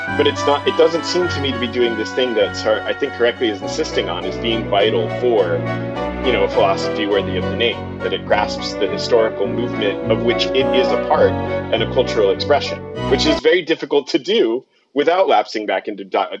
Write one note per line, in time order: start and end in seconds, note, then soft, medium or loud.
0.06 0.55 G1 medium
0.06 0.55 G2 medium
0.06 0.35 C#4 medium
0.06 0.34 E4 soft
0.06 0.20 G5 medium
0.06 0.35 B5 medium
0.36 0.63 C#4 soft
0.36 0.64 E4 soft
0.36 0.49 D5 medium
0.36 0.64 B5 medium
0.64 1.13 G2 medium
0.64 0.92 C#4 soft
0.64 0.91 E4 medium
0.64 0.92 G4 medium
0.64 0.92 B5 soft
0.93 1.21 C#4 medium
0.93 1.22 E4 soft
0.93 1.08 A4 medium
0.93 1.22 B5 soft
1.08 1.21 B4 medium
1.21 1.72 F#1 medium
1.21 1.72 F#2 medium
1.21 1.51 C#4 medium
1.21 1.50 F#4 medium
1.21 1.35 A#4 medium
1.21 1.51 F#5 medium
1.51 1.80 C#4 soft
1.51 1.80 F#4 soft
1.51 1.65 C#5 medium
1.51 1.81 F#5 soft
1.80 2.32 F#2 medium
1.80 2.11 C#4 soft
1.80 2.10 F#4 soft
1.80 2.42 B4 medium
1.80 2.11 F#5 soft
2.12 2.41 C#4 soft
2.12 2.41 F#4 soft
2.12 2.41 F#5 soft
2.41 2.93 F#1 soft
2.41 2.93 F#2 soft
2.41 2.71 C#4 soft
2.41 2.71 F#4 soft
2.41 3.32 A#4 soft
2.41 2.72 F#5 soft
2.72 3.01 C#4 soft
2.72 3.01 F#4 soft
2.72 3.01 F#5 soft
3.02 3.31 F#2 soft
3.02 3.32 C#4 soft
3.02 3.32 F#4 soft
3.02 3.32 F#5 soft
3.33 3.62 G2 soft
3.33 3.62 C#4 soft
3.33 3.62 F#4 soft
3.33 3.62 F#5 soft
3.62 4.14 B1 medium
3.62 4.14 B2 soft
3.62 3.76 C#4 medium
3.62 3.71 D4 soft
3.62 4.17 E4 medium
3.62 3.71 D5 soft
3.62 3.71 F#5 soft
3.92 4.05 B3 medium
3.92 4.01 D4 soft
3.92 4.02 F#4 soft
3.92 4.03 F#4 soft
3.92 4.03 D5 soft
3.92 3.99 D5 soft
3.92 4.01 D5 soft
3.92 4.00 F#5 soft
4.21 4.73 B1 medium
4.21 4.73 B2 medium
4.21 4.52 A3 medium
4.21 4.80 D4 soft
4.21 4.30 D4 soft
4.21 4.30 D5 soft
4.21 4.29 F#5 soft
4.50 4.65 G3 medium
4.50 4.59 D4 soft
4.50 4.61 F#4 soft
4.50 4.61 D5 soft
4.50 4.59 D5 soft
4.50 4.58 D5 soft
4.50 4.59 F#5 soft
4.65 4.72 E3 medium
4.79 5.31 A#1 medium
4.79 5.31 A#2 medium
4.79 5.21 F#3 medium
4.79 5.36 F#4 medium
4.79 4.89 F#4 soft
4.79 4.89 C#5 soft
4.79 4.88 E5 soft
5.08 5.19 F#4 soft
5.08 5.17 F#4 soft
5.08 5.19 C#5 soft
5.08 5.17 C#5 soft
5.08 5.17 E5 soft
5.08 5.16 E5 soft
5.19 5.57 E3 medium
5.37 5.88 A#1 medium
5.37 5.88 A#2 medium
5.37 5.94 C#4 medium
5.37 5.46 F#4 soft
5.37 5.46 C#5 soft
5.37 5.46 E5 soft
5.57 5.95 F#3 medium
5.66 5.76 F#4 medium
5.66 5.75 F#4 soft
5.66 5.78 F#4 medium
5.66 5.75 C#5 soft
5.66 5.78 C#5 medium
5.66 5.75 E5 medium
5.66 5.73 E5 soft
5.95 6.46 B1 medium
5.95 6.46 B2 medium
5.95 6.53 D4 medium
5.95 6.09 D4 medium
5.95 6.04 F#4 medium
5.95 6.04 B4 medium
5.95 6.04 D5 medium
6.24 6.55 C#4 medium
6.24 6.34 F#4 medium
6.24 6.33 F#4 soft
6.24 6.36 F#4 medium
6.24 6.32 B4 medium
6.24 6.35 B4 medium
6.24 6.32 D5 medium
6.24 6.30 D5 medium
6.52 7.04 E1 medium
6.52 7.04 E2 medium
6.52 7.11 B3 medium
6.52 6.82 E4 medium
6.52 6.62 G4 medium
6.52 6.62 B4 medium
6.52 6.61 E5 medium
6.82 7.11 G4 medium
6.82 6.93 G4 medium
6.82 6.91 G4 soft
6.82 6.94 G4 soft
6.82 6.91 B4 medium
6.82 6.94 B4 soft
6.82 6.90 E5 medium
6.82 6.89 E5 soft
7.11 7.63 F#1 medium
7.11 7.63 F#2 medium
7.11 7.69 F#3 medium
7.11 7.98 F#4 medium
7.11 7.19 F#4 soft
7.11 7.19 B4 soft
7.11 7.19 D5 soft
7.41 7.50 F#4 soft
7.41 7.51 B4 soft
7.41 7.50 B4 soft
7.41 7.49 D5 soft
7.41 7.52 D5 soft
7.41 7.47 D5 medium
7.70 8.22 F#1 medium
7.70 8.22 F#2 medium
7.70 7.79 F#4 soft
7.70 7.79 A#4 soft
7.70 7.79 C#5 soft
8.00 8.09 F#4 soft
8.00 8.10 A#4 soft
8.00 8.11 A#4 soft
8.00 8.08 A#4 soft
8.00 8.06 C#5 soft
8.00 8.11 C#5 soft
8.00 8.08 C#5 soft
8.28 8.75 B1 medium
8.28 8.75 B2 medium
8.28 8.59 C#4 medium
8.28 9.41 D4 medium
8.28 10.56 F#4 medium
8.28 9.42 D5 medium
8.58 8.86 B3 medium
8.58 8.80 F#4 medium
8.58 8.69 F#4 soft
8.58 8.80 B4 medium
8.58 8.64 D5 soft
8.58 8.80 D5 medium
8.86 9.33 F#1 medium
8.86 9.33 F#2 medium
8.86 9.15 A3 medium
9.15 9.29 G3 medium
9.15 9.37 F#4 medium
9.15 9.27 F#4 soft
9.15 9.37 B4 soft
9.15 9.22 D5 soft
9.15 9.38 D5 soft
9.44 9.90 A#1 medium
9.44 9.90 A#2 medium
9.44 9.82 F#3 medium
9.44 10.01 C#4 medium
9.44 10.60 C#5 medium
9.73 9.84 F#4 medium
9.73 9.95 F#4 medium
9.73 9.95 C#5 medium
9.73 9.95 E5 medium
9.73 9.80 E5 medium
9.83 10.23 E3 medium
10.02 10.48 A#1 medium
10.02 10.48 A#2 medium
10.02 10.58 C#4 medium
10.22 10.59 F#3 medium
10.30 10.41 F#4 medium
10.30 10.52 F#4 medium
10.30 10.52 C#5 medium
10.30 10.38 E5 medium
10.30 10.53 E5 medium
10.59 11.05 B1 medium
10.59 11.05 B2 medium
10.59 11.16 B3 medium
10.59 10.90 C#4 loud
10.59 11.14 F#4 medium
10.59 11.14 D5 medium
10.88 11.19 B3 medium
10.88 10.99 F#4 medium
10.88 11.11 F#4 medium
10.88 11.10 D5 medium
10.88 10.96 D5 medium
10.88 11.10 F#5 medium
11.17 11.64 F#1 medium
11.17 11.64 F#2 medium
11.17 11.46 A#3 medium
11.17 11.76 C#4 medium
11.17 11.76 F#4 medium
11.17 11.77 C#5 medium
11.46 11.60 F#3 medium
11.46 11.69 F#4 medium
11.46 11.59 F#4 soft
11.46 11.69 C#5 medium
11.46 11.55 C#5 soft
11.46 11.69 F#5 medium
11.77 12.24 B1 medium
11.77 12.24 B2 medium
11.77 12.36 D3 medium
11.77 12.66 D4 medium
11.77 12.30 F#4 medium
11.77 12.31 B4 medium
12.06 12.18 F#4 soft
12.06 12.29 F#4 medium
12.06 12.29 D5 soft
12.06 12.14 D5 soft
12.06 12.29 F#5 soft
12.36 12.84 F#1 medium
12.36 12.84 F#2 medium
12.36 12.64 B4 medium
12.65 12.77 F#4 soft
12.65 12.89 F#4 soft
12.65 12.96 A4 medium
12.65 12.89 D5 soft
12.65 12.73 D5 soft
12.65 12.88 F#5 soft
12.96 13.39 B1 medium
12.96 13.39 B2 medium
12.96 13.23 D#3 medium
12.96 13.10 F#4 medium
12.96 13.10 D#5 medium
12.96 13.10 B5 medium
13.10 13.25 B4 medium
13.10 13.25 F#5 soft
13.10 13.25 F#5 medium
13.25 13.38 G#3 medium
13.25 13.38 E4 loud
13.25 13.39 F#4 medium
13.25 13.39 D#5 medium
13.25 13.34 E5 medium
13.25 13.33 E5 medium
13.25 13.39 B5 medium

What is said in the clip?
But it's not it doesn't seem to me to be doing this thing that i think correctly is insisting on is being vital for you know a philosophy worthy of the name that it grasps the historical movement of which it is a part and a cultural expression which is very difficult to do without lapsing back into do-